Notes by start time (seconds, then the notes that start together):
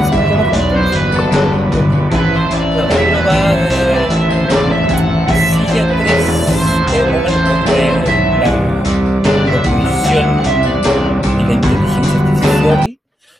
Already playing: A1 E2 G2 D3 F#3 B3 D4 D5 F#5 B5
0.12 G1 E5, muted clean electric guitar stroke, kick, closed hi-hat, tambourine
0.32 F#3 B3 D4, tambourine
0.52 B1 D5, closed hi-hat, tambourine
0.72 F#3 B3 D4 C5
0.92 G1 B4, closed hi-hat, tambourine
1.12 F#3 B3 D4, tambourine
1.16 A4
1.31 G1 G2 D3 F#3 B3 D4, snare, closed hi-hat, tambourine
1.50 F#3 B3 D4, tambourine
1.71 G1 D3 F#3 B3 D4, kick, closed hi-hat, tambourine
1.91 F#3 B3 D4, tambourine
2.10 A1 E2 A2 E3 A3 C4 E4 E5 A5, kick, closed hi-hat
2.15 B4
2.36 C5
2.49 A1 E3 A3 C4 E4, closed hi-hat, tambourine
2.54 D5
2.72 tambourine
2.89 E1 A2 E3 A3 C4 E4, snare, closed hi-hat, tambourine
2.95 E5
3.11 A3 C4 E4 B4, tambourine
3.30 A1, muted clean electric guitar stroke, kick, closed hi-hat, tambourine
3.35 C5
3.51 A3 C4 E4
3.69 C2, closed hi-hat
3.90 A3 C4 E4
3.94 D5
4.09 A1 E5, closed hi-hat, tambourine
4.28 A3 C4 E4 C5, tambourine
4.48 A1 A2 E3 A3 C4 E4, snare, closed hi-hat, tambourine
4.53 D5
4.68 A3 C4 E4 E5
4.86 A1 E3 A3 C4 E4, kick, closed hi-hat, tambourine
4.93 F#5
5.07 A3 C4 E4
5.26 A1 A2 E3 A3 C4 E4 E5, kick, closed hi-hat
5.52 D5
5.65 A1 E3 A3 C4 E4, closed hi-hat, tambourine
5.71 C5
5.88 B4, tambourine
6.06 E1 A2 E3 A3 C4 E4, snare, closed hi-hat, tambourine
6.26 A3 C4 E4 D5, tambourine
6.46 A1 C5, muted clean electric guitar stroke, kick, closed hi-hat, tambourine
6.66 A3 C4 E4
6.86 C2, closed hi-hat
7.05 A3 C4 E4 B4
7.26 A1 C5, closed hi-hat, tambourine
7.46 A3 C4 E4, tambourine
7.65 A1 A2 E3 A3 C4 E4 D5, snare, closed hi-hat, tambourine
7.85 A3 C4 E4 C5
8.04 B1 E3 A3 C4 E4 E5, kick, closed hi-hat, tambourine
8.24 A3 C4 E4
8.44 C2 C3 G3 C4 D4 D5, kick, closed hi-hat
8.84 C2 C3 G3 C4 D4, closed hi-hat, tambourine
9.05 tambourine
9.24 G1 C3 G3 C4 D4 D5, snare, closed hi-hat, tambourine
9.44 G3 C4 D4 E5, snare, tambourine
9.64 C2 F#5, muted clean electric guitar stroke, kick, closed hi-hat, tambourine
9.84 G3 C4 D4
10.03 D2 F#5, closed hi-hat
10.24 G3 C4 D4
10.40 C2 F#5, tambourine
10.44 E5, closed hi-hat
10.63 G3 C4 D4 D5, tambourine
10.83 C2 C3 G3 C4 D4, snare, closed hi-hat, tambourine
11.02 G3 C4 D4
11.23 C2 C3 G3 C4 D4, kick, closed hi-hat, tambourine
11.44 G3 C4 D4
11.63 G1 G2 D3 F#3 B3 D4 F#5 B5, kick, closed hi-hat, tambourine
12.01 G1 D3 F#3 B3 D4, closed hi-hat, tambourine
12.41 D2 G2 D3 F#3 B3 D4 A5, snare, closed hi-hat, tambourine
12.62 F#3 B3 D4, tambourine
12.70 G5
12.82 muted clean electric guitar stroke, kick, tambourine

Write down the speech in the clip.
Si me lo preguntan ustedes, el libro va de ustedes mismos. No, el libro va de... mm, sigue tres eh, momentos de la cognición y la Ujú. inteligencia artificial